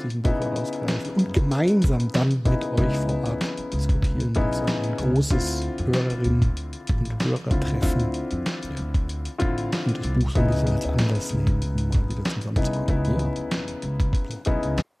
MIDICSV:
0, 0, Header, 1, 5, 480
1, 0, Start_track
1, 0, Tempo, 631579
1, 190, Time_signature, 4, 2, 24, 8
1, 11267, End_track
2, 0, Start_track
2, 0, Title_t, "Grand piano"
2, 0, Program_c, 0, 0
2, 185, Note_on_c, 0, 49, 84
2, 186, Note_on_c, 0, 59, 85
2, 189, Note_on_c, 0, 63, 88
2, 192, Note_on_c, 0, 64, 93
2, 1742, Note_off_c, 0, 49, 0
2, 1742, Note_off_c, 0, 59, 0
2, 1744, Note_off_c, 0, 63, 0
2, 1745, Note_off_c, 0, 64, 0
2, 1863, Note_on_c, 0, 49, 70
2, 1865, Note_on_c, 0, 59, 75
2, 1867, Note_on_c, 0, 63, 70
2, 1869, Note_on_c, 0, 64, 81
2, 2089, Note_off_c, 0, 49, 0
2, 2090, Note_off_c, 0, 59, 0
2, 2091, Note_off_c, 0, 63, 0
2, 2092, Note_off_c, 0, 64, 0
2, 2112, Note_on_c, 0, 49, 77
2, 2115, Note_on_c, 0, 59, 89
2, 2117, Note_on_c, 0, 63, 78
2, 2119, Note_on_c, 0, 64, 102
2, 3223, Note_off_c, 0, 49, 0
2, 3224, Note_off_c, 0, 59, 0
2, 3225, Note_off_c, 0, 63, 0
2, 3227, Note_off_c, 0, 64, 0
2, 3310, Note_on_c, 0, 49, 92
2, 3311, Note_on_c, 0, 59, 91
2, 3314, Note_on_c, 0, 63, 92
2, 3316, Note_on_c, 0, 64, 99
2, 3868, Note_off_c, 0, 49, 0
2, 3869, Note_off_c, 0, 59, 0
2, 3870, Note_off_c, 0, 63, 0
2, 3871, Note_off_c, 0, 64, 0
2, 4032, Note_on_c, 0, 50, 88
2, 4035, Note_on_c, 0, 60, 87
2, 4037, Note_on_c, 0, 64, 80
2, 4039, Note_on_c, 0, 65, 102
2, 5585, Note_off_c, 0, 50, 0
2, 5587, Note_off_c, 0, 60, 0
2, 5588, Note_off_c, 0, 64, 0
2, 5589, Note_off_c, 0, 65, 0
2, 5707, Note_on_c, 0, 50, 77
2, 5710, Note_on_c, 0, 60, 73
2, 5712, Note_on_c, 0, 64, 64
2, 5715, Note_on_c, 0, 65, 81
2, 5931, Note_off_c, 0, 50, 0
2, 5932, Note_off_c, 0, 60, 0
2, 5933, Note_off_c, 0, 64, 0
2, 5935, Note_off_c, 0, 65, 0
2, 5943, Note_on_c, 0, 50, 84
2, 5945, Note_on_c, 0, 60, 90
2, 5947, Note_on_c, 0, 64, 83
2, 5949, Note_on_c, 0, 65, 96
2, 7058, Note_off_c, 0, 50, 0
2, 7059, Note_off_c, 0, 60, 0
2, 7060, Note_off_c, 0, 64, 0
2, 7062, Note_off_c, 0, 65, 0
2, 7133, Note_on_c, 0, 50, 99
2, 7134, Note_on_c, 0, 60, 91
2, 7136, Note_on_c, 0, 64, 79
2, 7139, Note_on_c, 0, 65, 114
2, 7699, Note_off_c, 0, 50, 0
2, 7700, Note_off_c, 0, 60, 0
2, 7701, Note_off_c, 0, 64, 0
2, 7702, Note_off_c, 0, 65, 0
2, 7866, Note_on_c, 0, 49, 85
2, 7868, Note_on_c, 0, 59, 85
2, 7870, Note_on_c, 0, 63, 91
2, 7872, Note_on_c, 0, 64, 92
2, 9422, Note_off_c, 0, 49, 0
2, 9423, Note_off_c, 0, 59, 0
2, 9424, Note_off_c, 0, 63, 0
2, 9425, Note_off_c, 0, 64, 0
2, 9545, Note_on_c, 0, 49, 69
2, 9547, Note_on_c, 0, 59, 76
2, 9550, Note_on_c, 0, 63, 72
2, 9551, Note_on_c, 0, 64, 81
2, 9770, Note_off_c, 0, 49, 0
2, 9771, Note_off_c, 0, 59, 0
2, 9772, Note_off_c, 0, 63, 0
2, 9773, Note_off_c, 0, 64, 0
2, 9793, Note_on_c, 0, 49, 79
2, 9795, Note_on_c, 0, 59, 89
2, 9797, Note_on_c, 0, 63, 80
2, 9800, Note_on_c, 0, 64, 99
2, 10903, Note_off_c, 0, 49, 0
2, 10904, Note_off_c, 0, 59, 0
2, 10905, Note_off_c, 0, 63, 0
2, 10907, Note_off_c, 0, 64, 0
2, 10988, Note_on_c, 0, 49, 93
2, 10990, Note_on_c, 0, 59, 85
2, 10993, Note_on_c, 0, 63, 92
2, 10995, Note_on_c, 0, 64, 99
2, 11267, Note_off_c, 0, 49, 0
2, 11267, Note_off_c, 0, 59, 0
2, 11267, Note_off_c, 0, 63, 0
2, 11267, Note_off_c, 0, 64, 0
2, 11267, End_track
3, 0, Start_track
3, 0, Title_t, "Upright bass"
3, 0, Program_c, 1, 32
3, 2112, Note_on_c, 1, 37, 102
3, 2389, Note_off_c, 1, 37, 0
3, 2481, Note_on_c, 1, 38, 87
3, 2564, Note_off_c, 1, 38, 0
3, 2831, Note_on_c, 1, 37, 86
3, 3191, Note_off_c, 1, 37, 0
3, 3320, Note_on_c, 1, 35, 85
3, 3497, Note_off_c, 1, 35, 0
3, 3791, Note_on_c, 1, 37, 91
3, 3971, Note_off_c, 1, 37, 0
3, 4032, Note_on_c, 1, 38, 110
3, 4309, Note_off_c, 1, 38, 0
3, 4401, Note_on_c, 1, 41, 91
3, 4483, Note_off_c, 1, 41, 0
3, 4751, Note_on_c, 1, 38, 89
3, 5111, Note_off_c, 1, 38, 0
3, 5239, Note_on_c, 1, 33, 96
3, 5416, Note_off_c, 1, 33, 0
3, 5707, Note_on_c, 1, 37, 93
3, 5888, Note_off_c, 1, 37, 0
3, 5952, Note_on_c, 1, 38, 106
3, 6229, Note_off_c, 1, 38, 0
3, 6321, Note_on_c, 1, 41, 91
3, 6403, Note_off_c, 1, 41, 0
3, 6672, Note_on_c, 1, 38, 87
3, 7032, Note_off_c, 1, 38, 0
3, 7159, Note_on_c, 1, 33, 87
3, 7336, Note_off_c, 1, 33, 0
3, 7631, Note_on_c, 1, 36, 88
3, 7811, Note_off_c, 1, 36, 0
3, 7871, Note_on_c, 1, 37, 107
3, 8149, Note_off_c, 1, 37, 0
3, 8241, Note_on_c, 1, 38, 83
3, 8324, Note_off_c, 1, 38, 0
3, 8591, Note_on_c, 1, 37, 94
3, 9079, Note_off_c, 1, 37, 0
3, 9079, Note_on_c, 1, 35, 86
3, 9256, Note_off_c, 1, 35, 0
3, 9547, Note_on_c, 1, 36, 95
3, 9728, Note_off_c, 1, 36, 0
3, 9792, Note_on_c, 1, 37, 113
3, 10069, Note_off_c, 1, 37, 0
3, 10161, Note_on_c, 1, 38, 92
3, 10243, Note_off_c, 1, 38, 0
3, 10510, Note_on_c, 1, 37, 89
3, 10691, Note_off_c, 1, 37, 0
3, 10999, Note_on_c, 1, 35, 92
3, 11093, Note_off_c, 1, 35, 0
3, 11119, Note_on_c, 1, 37, 88
3, 11202, Note_off_c, 1, 37, 0
3, 11229, Note_on_c, 1, 49, 96
3, 11267, Note_off_c, 1, 49, 0
3, 11267, End_track
4, 0, Start_track
4, 0, Title_t, "Muted upright bass strokes"
4, 2721, Note_on_c, 9, 29, 49
4, 2797, Note_off_c, 9, 29, 0
4, 4640, Note_on_c, 9, 29, 50
4, 4716, Note_off_c, 9, 29, 0
4, 6562, Note_on_c, 9, 29, 48
4, 6638, Note_off_c, 9, 29, 0
4, 8481, Note_on_c, 9, 29, 48
4, 8557, Note_off_c, 9, 29, 0
4, 10401, Note_on_c, 9, 29, 49
4, 10477, Note_off_c, 9, 29, 0
4, 11267, End_track
5, 0, Start_track
5, 0, Title_t, "Drums"
5, 78, Note_on_c, 9, 42, 42
5, 154, Note_off_c, 9, 42, 0
5, 189, Note_on_c, 9, 42, 96
5, 191, Note_on_c, 9, 36, 120
5, 265, Note_off_c, 9, 42, 0
5, 267, Note_off_c, 9, 36, 0
5, 317, Note_on_c, 9, 42, 52
5, 393, Note_off_c, 9, 42, 0
5, 426, Note_on_c, 9, 42, 70
5, 502, Note_off_c, 9, 42, 0
5, 553, Note_on_c, 9, 42, 49
5, 629, Note_off_c, 9, 42, 0
5, 669, Note_on_c, 9, 42, 105
5, 671, Note_on_c, 9, 38, 119
5, 745, Note_off_c, 9, 42, 0
5, 747, Note_off_c, 9, 38, 0
5, 796, Note_on_c, 9, 42, 59
5, 872, Note_off_c, 9, 42, 0
5, 904, Note_on_c, 9, 42, 67
5, 980, Note_off_c, 9, 42, 0
5, 1037, Note_on_c, 9, 36, 101
5, 1040, Note_on_c, 9, 42, 59
5, 1113, Note_off_c, 9, 36, 0
5, 1116, Note_off_c, 9, 42, 0
5, 1150, Note_on_c, 9, 42, 87
5, 1226, Note_off_c, 9, 42, 0
5, 1274, Note_on_c, 9, 42, 63
5, 1350, Note_off_c, 9, 42, 0
5, 1382, Note_on_c, 9, 42, 88
5, 1399, Note_on_c, 9, 36, 97
5, 1458, Note_off_c, 9, 42, 0
5, 1475, Note_off_c, 9, 36, 0
5, 1519, Note_on_c, 9, 42, 64
5, 1595, Note_off_c, 9, 42, 0
5, 1631, Note_on_c, 9, 42, 96
5, 1633, Note_on_c, 9, 38, 117
5, 1707, Note_off_c, 9, 42, 0
5, 1709, Note_off_c, 9, 38, 0
5, 1753, Note_on_c, 9, 42, 51
5, 1829, Note_off_c, 9, 42, 0
5, 1866, Note_on_c, 9, 36, 92
5, 1866, Note_on_c, 9, 42, 89
5, 1942, Note_off_c, 9, 36, 0
5, 1942, Note_off_c, 9, 42, 0
5, 1996, Note_on_c, 9, 42, 41
5, 2072, Note_off_c, 9, 42, 0
5, 2109, Note_on_c, 9, 42, 95
5, 2111, Note_on_c, 9, 36, 114
5, 2185, Note_off_c, 9, 42, 0
5, 2187, Note_off_c, 9, 36, 0
5, 2237, Note_on_c, 9, 42, 51
5, 2313, Note_off_c, 9, 42, 0
5, 2347, Note_on_c, 9, 42, 70
5, 2423, Note_off_c, 9, 42, 0
5, 2474, Note_on_c, 9, 42, 50
5, 2550, Note_off_c, 9, 42, 0
5, 2590, Note_on_c, 9, 42, 104
5, 2592, Note_on_c, 9, 38, 112
5, 2666, Note_off_c, 9, 42, 0
5, 2668, Note_off_c, 9, 38, 0
5, 2717, Note_on_c, 9, 42, 59
5, 2793, Note_off_c, 9, 42, 0
5, 2825, Note_on_c, 9, 42, 65
5, 2901, Note_off_c, 9, 42, 0
5, 2958, Note_on_c, 9, 36, 103
5, 2961, Note_on_c, 9, 42, 60
5, 3034, Note_off_c, 9, 36, 0
5, 3037, Note_off_c, 9, 42, 0
5, 3059, Note_on_c, 9, 36, 93
5, 3072, Note_on_c, 9, 42, 84
5, 3135, Note_off_c, 9, 36, 0
5, 3148, Note_off_c, 9, 42, 0
5, 3194, Note_on_c, 9, 42, 61
5, 3270, Note_off_c, 9, 42, 0
5, 3303, Note_on_c, 9, 42, 83
5, 3319, Note_on_c, 9, 36, 100
5, 3379, Note_off_c, 9, 42, 0
5, 3395, Note_off_c, 9, 36, 0
5, 3440, Note_on_c, 9, 42, 61
5, 3516, Note_off_c, 9, 42, 0
5, 3552, Note_on_c, 9, 42, 91
5, 3554, Note_on_c, 9, 38, 116
5, 3628, Note_off_c, 9, 42, 0
5, 3630, Note_off_c, 9, 38, 0
5, 3675, Note_on_c, 9, 42, 50
5, 3751, Note_off_c, 9, 42, 0
5, 3788, Note_on_c, 9, 42, 90
5, 3864, Note_off_c, 9, 42, 0
5, 3919, Note_on_c, 9, 42, 44
5, 3995, Note_off_c, 9, 42, 0
5, 4030, Note_on_c, 9, 42, 95
5, 4032, Note_on_c, 9, 36, 115
5, 4106, Note_off_c, 9, 42, 0
5, 4108, Note_off_c, 9, 36, 0
5, 4158, Note_on_c, 9, 42, 52
5, 4234, Note_off_c, 9, 42, 0
5, 4268, Note_on_c, 9, 42, 74
5, 4344, Note_off_c, 9, 42, 0
5, 4394, Note_on_c, 9, 42, 49
5, 4470, Note_off_c, 9, 42, 0
5, 4510, Note_on_c, 9, 42, 102
5, 4512, Note_on_c, 9, 38, 111
5, 4586, Note_off_c, 9, 42, 0
5, 4588, Note_off_c, 9, 38, 0
5, 4637, Note_on_c, 9, 42, 59
5, 4713, Note_off_c, 9, 42, 0
5, 4745, Note_on_c, 9, 42, 65
5, 4821, Note_off_c, 9, 42, 0
5, 4878, Note_on_c, 9, 36, 99
5, 4881, Note_on_c, 9, 42, 58
5, 4954, Note_off_c, 9, 36, 0
5, 4957, Note_off_c, 9, 42, 0
5, 4992, Note_on_c, 9, 42, 85
5, 5068, Note_off_c, 9, 42, 0
5, 5114, Note_on_c, 9, 42, 62
5, 5190, Note_off_c, 9, 42, 0
5, 5223, Note_on_c, 9, 42, 83
5, 5239, Note_on_c, 9, 36, 98
5, 5299, Note_off_c, 9, 42, 0
5, 5315, Note_off_c, 9, 36, 0
5, 5360, Note_on_c, 9, 42, 62
5, 5436, Note_off_c, 9, 42, 0
5, 5472, Note_on_c, 9, 42, 95
5, 5474, Note_on_c, 9, 38, 114
5, 5548, Note_off_c, 9, 42, 0
5, 5550, Note_off_c, 9, 38, 0
5, 5594, Note_on_c, 9, 42, 51
5, 5670, Note_off_c, 9, 42, 0
5, 5706, Note_on_c, 9, 42, 90
5, 5707, Note_on_c, 9, 36, 91
5, 5782, Note_off_c, 9, 42, 0
5, 5783, Note_off_c, 9, 36, 0
5, 5837, Note_on_c, 9, 42, 43
5, 5913, Note_off_c, 9, 42, 0
5, 5948, Note_on_c, 9, 42, 97
5, 5951, Note_on_c, 9, 36, 113
5, 6024, Note_off_c, 9, 42, 0
5, 6027, Note_off_c, 9, 36, 0
5, 6077, Note_on_c, 9, 42, 51
5, 6153, Note_off_c, 9, 42, 0
5, 6187, Note_on_c, 9, 42, 71
5, 6263, Note_off_c, 9, 42, 0
5, 6313, Note_on_c, 9, 42, 49
5, 6389, Note_off_c, 9, 42, 0
5, 6429, Note_on_c, 9, 42, 101
5, 6431, Note_on_c, 9, 38, 118
5, 6505, Note_off_c, 9, 42, 0
5, 6507, Note_off_c, 9, 38, 0
5, 6556, Note_on_c, 9, 42, 58
5, 6632, Note_off_c, 9, 42, 0
5, 6664, Note_on_c, 9, 42, 65
5, 6740, Note_off_c, 9, 42, 0
5, 6797, Note_on_c, 9, 36, 103
5, 6800, Note_on_c, 9, 42, 60
5, 6873, Note_off_c, 9, 36, 0
5, 6876, Note_off_c, 9, 42, 0
5, 6911, Note_on_c, 9, 42, 87
5, 6987, Note_off_c, 9, 42, 0
5, 7033, Note_on_c, 9, 42, 64
5, 7109, Note_off_c, 9, 42, 0
5, 7142, Note_on_c, 9, 42, 88
5, 7159, Note_on_c, 9, 36, 101
5, 7218, Note_off_c, 9, 42, 0
5, 7235, Note_off_c, 9, 36, 0
5, 7279, Note_on_c, 9, 42, 62
5, 7355, Note_off_c, 9, 42, 0
5, 7391, Note_on_c, 9, 42, 95
5, 7393, Note_on_c, 9, 38, 120
5, 7467, Note_off_c, 9, 42, 0
5, 7469, Note_off_c, 9, 38, 0
5, 7514, Note_on_c, 9, 42, 51
5, 7590, Note_off_c, 9, 42, 0
5, 7626, Note_on_c, 9, 42, 87
5, 7702, Note_off_c, 9, 42, 0
5, 7757, Note_on_c, 9, 42, 43
5, 7833, Note_off_c, 9, 42, 0
5, 7869, Note_on_c, 9, 42, 92
5, 7871, Note_on_c, 9, 36, 115
5, 7945, Note_off_c, 9, 42, 0
5, 7947, Note_off_c, 9, 36, 0
5, 7997, Note_on_c, 9, 42, 51
5, 8073, Note_off_c, 9, 42, 0
5, 8107, Note_on_c, 9, 42, 70
5, 8183, Note_off_c, 9, 42, 0
5, 8233, Note_on_c, 9, 42, 51
5, 8309, Note_off_c, 9, 42, 0
5, 8349, Note_on_c, 9, 42, 107
5, 8351, Note_on_c, 9, 38, 113
5, 8425, Note_off_c, 9, 42, 0
5, 8427, Note_off_c, 9, 38, 0
5, 8475, Note_on_c, 9, 42, 59
5, 8551, Note_off_c, 9, 42, 0
5, 8583, Note_on_c, 9, 42, 68
5, 8659, Note_off_c, 9, 42, 0
5, 8717, Note_on_c, 9, 36, 101
5, 8719, Note_on_c, 9, 42, 58
5, 8793, Note_off_c, 9, 36, 0
5, 8795, Note_off_c, 9, 42, 0
5, 8830, Note_on_c, 9, 42, 87
5, 8906, Note_off_c, 9, 42, 0
5, 8953, Note_on_c, 9, 42, 62
5, 9029, Note_off_c, 9, 42, 0
5, 9062, Note_on_c, 9, 42, 87
5, 9079, Note_on_c, 9, 36, 96
5, 9138, Note_off_c, 9, 42, 0
5, 9155, Note_off_c, 9, 36, 0
5, 9199, Note_on_c, 9, 42, 62
5, 9275, Note_off_c, 9, 42, 0
5, 9311, Note_on_c, 9, 42, 93
5, 9313, Note_on_c, 9, 38, 118
5, 9387, Note_off_c, 9, 42, 0
5, 9389, Note_off_c, 9, 38, 0
5, 9434, Note_on_c, 9, 42, 53
5, 9510, Note_off_c, 9, 42, 0
5, 9546, Note_on_c, 9, 36, 94
5, 9546, Note_on_c, 9, 42, 89
5, 9622, Note_off_c, 9, 36, 0
5, 9622, Note_off_c, 9, 42, 0
5, 9677, Note_on_c, 9, 42, 43
5, 9753, Note_off_c, 9, 42, 0
5, 9789, Note_on_c, 9, 42, 99
5, 9791, Note_on_c, 9, 36, 116
5, 9865, Note_off_c, 9, 42, 0
5, 9867, Note_off_c, 9, 36, 0
5, 9916, Note_on_c, 9, 42, 53
5, 9992, Note_off_c, 9, 42, 0
5, 10027, Note_on_c, 9, 42, 70
5, 10103, Note_off_c, 9, 42, 0
5, 10153, Note_on_c, 9, 42, 50
5, 10229, Note_off_c, 9, 42, 0
5, 10269, Note_on_c, 9, 42, 102
5, 10272, Note_on_c, 9, 38, 117
5, 10345, Note_off_c, 9, 42, 0
5, 10348, Note_off_c, 9, 38, 0
5, 10395, Note_on_c, 9, 42, 60
5, 10471, Note_off_c, 9, 42, 0
5, 10505, Note_on_c, 9, 42, 70
5, 10581, Note_off_c, 9, 42, 0
5, 10637, Note_on_c, 9, 36, 102
5, 10640, Note_on_c, 9, 42, 60
5, 10713, Note_off_c, 9, 36, 0
5, 10716, Note_off_c, 9, 42, 0
5, 10738, Note_on_c, 9, 36, 94
5, 10750, Note_on_c, 9, 42, 87
5, 10814, Note_off_c, 9, 36, 0
5, 10826, Note_off_c, 9, 42, 0
5, 10873, Note_on_c, 9, 42, 62
5, 10949, Note_off_c, 9, 42, 0
5, 10981, Note_on_c, 9, 42, 85
5, 10999, Note_on_c, 9, 36, 96
5, 11057, Note_off_c, 9, 42, 0
5, 11075, Note_off_c, 9, 36, 0
5, 11119, Note_on_c, 9, 42, 64
5, 11195, Note_off_c, 9, 42, 0
5, 11230, Note_on_c, 9, 42, 96
5, 11233, Note_on_c, 9, 38, 118
5, 11267, Note_off_c, 9, 38, 0
5, 11267, Note_off_c, 9, 42, 0
5, 11267, End_track
0, 0, End_of_file